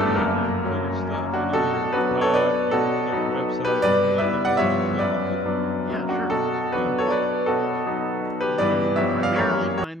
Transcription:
grand piano
Already playing: G1 G2 B3 D4 D5
0.00 A3 A4
0.15 F#1 F#2 A#3 A#4
0.65 F#3 A#3 C#4
1.12 F#3 A#3 C#4
1.34 D4 F#4
1.53 B2 F#4 A4
1.93 F#3 B3 D4 F#4 B4
2.21 A4 C#5
2.34 B4 D5
2.71 B2 F#4 A4
3.12 F#3 B3 D#4
3.65 G4 B4
3.82 G2 B4 D5
4.18 G3 B3 E4 B4 E5
4.45 D5 F#5
4.57 G2 F3 B3 F4 C#5 E5
4.99 F#2 B4 D5
5.45 F#3 B3 D4
5.90 F#2 F#3 A#3 C#4
6.09 D4 F#4
6.30 B2 F#4 A4
6.72 F#3 B3 D4 F#4 B4
6.98 A4 C#5
7.10 B4 D5
7.46 B2 F#4 A4
7.86 F#3 B3 D#4
8.41 G4 B4
8.58 G2 E3 B3 E4 B4 D5
8.96 G2 F3 B3 G4 C#5 E5
9.23 D5 F5
9.36 F#2 E3 A#3 G4 A#4 C#5
9.78 B1 F#4 C#5

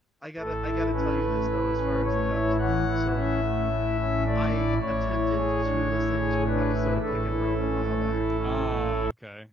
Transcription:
pipe organ
0.39 A1 A2 A4
0.66 E4
0.94 C#4 B4
1.22 A3
1.49 E4
1.77 C#4
2.05 A3 C#5
2.32 E4
2.59 E3 F#5
2.89 E4
3.15 C#4 E5
3.43 A3
3.72 E4
4.00 C#4
4.27 A3 D5
4.55 E4
4.81 A1 A2 C#5
5.09 E4
5.37 G#4
5.63 D4
5.91 E4
6.19 G#4
6.47 D4 B4
6.74 E4
7.03 A1 A2 A4
7.29 E4
7.56 C#4
7.84 A3
8.11 E4
8.39 C#4
8.66 A3
8.95 E4

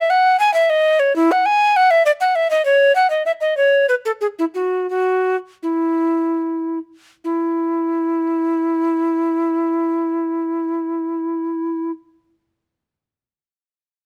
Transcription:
recorder
Already playing: E5
0.10 F#5
0.40 G#5
0.54 E5
0.70 D#5
1.00 C#5
1.16 E4
1.32 F#5
1.46 G#5
1.76 F#5
1.91 E5
2.06 D5
2.21 F#5
2.35 E5
2.51 D#5
2.65 C#5
2.95 F#5
3.10 D#5
3.26 E5
3.41 D#5
3.57 C#5
3.89 B4
4.05 A4
4.21 G#4
4.39 E4
4.54 F#4
4.90 F#4
5.63 E4
7.24 E4

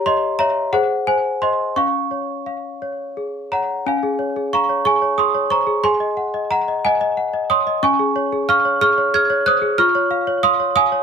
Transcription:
celesta
Already playing: G4 C#5 A#5
0.06 C#5 D#5 C6
0.39 C#5 E5 A#5
0.73 G#4 C5 F#5
1.07 C5 G#5
1.42 C5 D#5 C6
1.76 C#4 F5 C#6
2.11 C#5
2.46 F5
2.82 C#5
3.17 G#4
3.52 C#5 F#5 A#5
3.86 C#4 F5 G#5
4.03 G#4
4.19 C#5
4.36 G#4
4.53 F5 A#5 C#6
4.69 C#5
4.85 G#4 G#5 C#6
5.02 C#5
5.18 G#4 C6 D#6
5.35 C#5
5.50 C5 A#5 C#6
5.67 G#4
5.84 G#4 G#5 C6
6.00 D#5
6.17 F#5
6.34 D#5
6.51 F#5 A#5
6.68 D#5
6.85 D#5 F#5 G#5
7.01 D#5
7.17 F#5
7.34 D#5
7.50 C#5 C6 D#6
7.67 D#5
7.83 C#4 G#5 C#6
7.99 G#4
8.16 C#5
8.32 G#4
8.49 F5 C#6 F6
8.65 C#5
8.81 G#4 C#6 F6
8.98 C#5
9.14 G#4 F6 G#6
9.30 C#5
9.46 C5 D#6 F#6
9.62 G#4
9.78 F4 C#6 F6
9.95 C#5
10.11 F5
10.27 C#5
10.43 F5 C6 D#6
10.60 C#5
10.76 F5 G#5 D#6
10.92 C#5

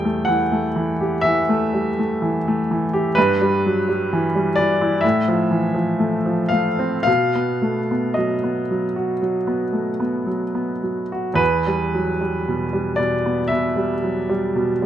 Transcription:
grand piano
Already playing: E2 G3 A3 G5
0.05 A3
0.25 E3 F#5
0.52 A3
0.76 E3
1.01 G4
1.21 E3 E5
1.49 A3
1.74 G3
1.99 A3
2.22 E3
2.48 A3
2.71 E3
2.93 G4
3.15 G2 B4
3.42 G3
3.66 F#3
3.89 G3
4.13 E3
4.36 G3
4.56 E3 D5
4.81 E4
5.01 A2 E5
5.28 F3
5.51 E3
5.75 F3
5.99 A3
6.26 F3
6.49 A3 F5
6.79 C4
7.03 B2 F5
7.35 B3
7.62 A3
7.91 B3
8.14 F#3 D#5
8.44 B3
8.71 F#3
8.96 F#4
9.22 F#3
9.47 B3
9.73 A3
10.00 B3
10.26 F#3
10.55 B3
10.83 F#3
11.12 F#4
11.34 E2 B4
11.67 G3
11.94 F#3
12.21 G3
12.48 B2
12.73 G3
12.96 B2 D5
13.26 B3
13.48 B2 E5
13.76 G3
14.03 F#3
14.29 G3
14.56 B2
14.82 G3

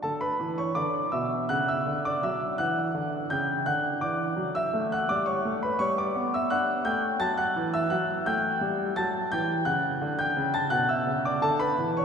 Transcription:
grand piano
0.03 D3 A4 A5
0.21 B4 B5
0.40 E3
0.58 C#5 C#6
0.75 D3 D5 D6
1.12 B2 E5 E6
1.49 C#3 F#5 F#6
1.68 E5 E6
1.86 D3
2.05 D5 D6
2.23 F#3 E5 E6
2.58 E3 F#5 F#6
2.95 D3
3.30 C#3 G5 G6
3.66 D3 F#5 F#6
4.01 E3 D5 D6
4.36 F#3
4.55 E5 E6
4.73 A3
4.92 F#5 F#6
5.09 G3 D5 D6
5.26 C#5 C#6
5.45 A3
5.63 B4 B5
5.79 G3 C#5 C#6
5.98 D5 D6
6.15 B3
6.34 E5 E6
6.50 D4 F#5 F#6
6.85 A3 G5 G6
7.20 F#3 A5 A6
7.38 F#5 F#6
7.56 E3
7.74 E5 E6
7.90 F#3 F#5 F#6
8.26 A3 G5 G6
8.61 G3
8.96 F#3 A5 A6
9.32 E3 G5 G6
9.65 C#3 F#5 F#6
10.02 D3
10.19 G5 G6
10.37 C#3
10.54 A5 A6
10.70 B2 F#5 F#6
10.89 E5 E6
11.07 C#3
11.25 D5 D6
11.42 D3 A4 A5
11.60 B4 B5
11.78 E3
11.97 C#5 C#6

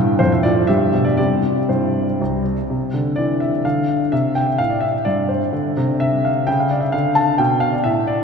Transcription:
grand piano
Already playing: G2 A2
0.19 F2 C5
0.32 E5
0.43 A2 F4 D5
0.67 G2 G4 E5
0.93 B2
1.05 D5
1.17 C3 G3 C4 G4 D5
1.69 G2 E4 C5
2.21 C2
2.70 C3
2.94 D3
3.16 E3 D5
3.40 E5
3.65 D3 F5
4.12 C3 E5
4.35 G5
4.47 E5
4.58 A2 F5
4.70 D5
4.81 E5
5.05 G2 D5
5.29 C5
5.53 D3
5.77 C3
6.00 E5
6.25 F5
6.47 C#3 G5
6.60 F5
6.71 D5
6.81 E5
6.92 D3 F5
7.15 A5
7.38 B2 G5
7.60 F5
7.72 D5
7.84 A2 E5
8.07 D5

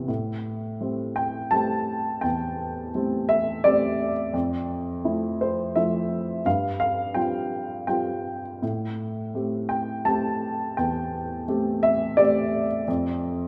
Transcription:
upright piano
Already playing: C3 E3 B3
0.08 A2
0.80 G3 A3 C4
1.16 G5
1.51 G3 A3 C4 A5
2.21 E2 G5
2.95 G3 A3 C4
3.29 E5
3.64 G3 A3 C4 D5
4.34 F2
5.04 F3 A3 E4
5.41 C5
5.76 F3 A3 E4 E5
6.46 G2 F5
6.80 F5
7.14 G3 C4 F4 G5
7.87 G3 C4 F4 G5
8.62 A2
9.35 A3 C4 G4
9.69 G5
10.05 A3 C4 G4 A5
10.77 E2 G5
11.48 A3 C4 G4
11.83 E5
12.17 A3 C4 G4 D5
12.88 F2

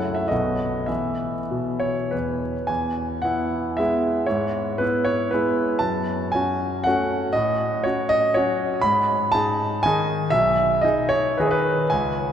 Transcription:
grand piano
Already playing: F#2 A3 C#4 E4 F#5
0.15 E5
0.28 B1 A3 B3 F#4 D#5
0.86 E3 B3 E4 E5
1.51 B2
1.80 C#5
2.11 E2 B4
2.67 E2 G#5
3.22 B3 E4 F#5
3.77 G#3 B3 E4 E5
4.26 G#2 C#5
4.78 B3 E4 B4
5.05 C#5
5.31 G#3 B3 E4 B4
5.79 F#2 A5
6.32 C#4 F#4 G#5
6.84 A3 C#4 F#4 F#5
7.33 A2 D#5
7.84 C#4 F#4 C#5
8.09 D#5
8.34 F#3 C#4 F#4 C#5
8.81 G#2 B5
9.32 D#4 G#4 A5
9.83 D#3 D#4 G#4 G#5
10.30 B1 E5
10.81 D#4 G#4 D#5
11.09 C#5
11.37 D#3 D#4 G#4 B4
11.47 C#5
11.51 B4
11.90 C#2 G#5

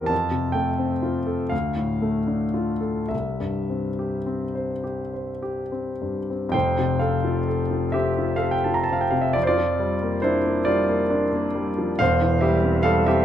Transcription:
grand piano
Already playing: E2 E3 A#3 C4 G4 A#4 G5
0.06 F2 A5
0.31 C3
0.52 A3 G5
0.79 C4
1.03 F4
1.27 A4
1.49 D2 F5
1.77 A2
2.02 A3
2.27 D4
2.54 F4
2.81 A4
3.09 C2 E5
3.40 G2
3.70 C4
3.99 G4
4.26 C4
4.55 C5
4.84 G4
5.14 C5
5.43 G4
5.72 C4
6.02 G2
6.30 C4
6.49 F2 G5
6.54 F1 C5
6.79 C3
7.00 C4 A4 F5
7.24 F4
7.48 A4
7.71 F4
7.92 C4 G4 E5
8.19 F4
8.36 A4 F5
8.42 A4
8.51 G5
8.64 F4 A5
8.74 A#5
8.84 A5
8.91 C4 F5
9.01 G5
9.10 C3 F5
9.21 E5
9.33 F2 D5
9.43 C5
9.47 F4 D5
9.58 F3
9.79 G3
10.03 A#3
10.22 D4 E4 C5
10.46 A#3
10.65 G3 F4 D5
10.89 A#3
11.10 D4
11.33 A#3
11.55 G3
11.78 F3
11.99 E1 E2 C5 F5
12.21 E3
12.41 G3 G4 E5
12.64 C4
12.83 G3 A4 F5
13.06 C4 G4 E5

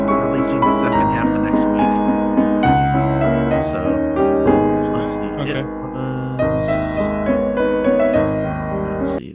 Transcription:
grand piano
Already playing: G#1 G#3 C#4 E4 G#5
0.08 G#3 C#4 E4 C#6
0.37 C#4 E4
0.62 G#3 C#4 E4 B5
0.92 G#1 A#5
1.23 B3 D#4
1.53 G#3 B3 D#4
1.79 G#3 B3 D#4 G#5
2.08 B3 D#4
2.37 G#3 B3 D#4
2.63 C#2 F#5
2.94 C#4 E4
3.21 A#3 C#4 E4 E5
3.51 D#2 D#5
3.85 C#4 D#4
4.16 G3 C#4 D#4 G4
4.45 G#1 G#3 B3 D#4 G#4
6.39 G#1 D#5
6.68 D#2 E5
6.97 G#3 D#5
7.26 B3 C#5
7.57 D#4 B4
7.84 B3 C#5
8.00 E5
8.13 G#1 D#5
8.44 D#2
8.71 G3
9.00 C#4

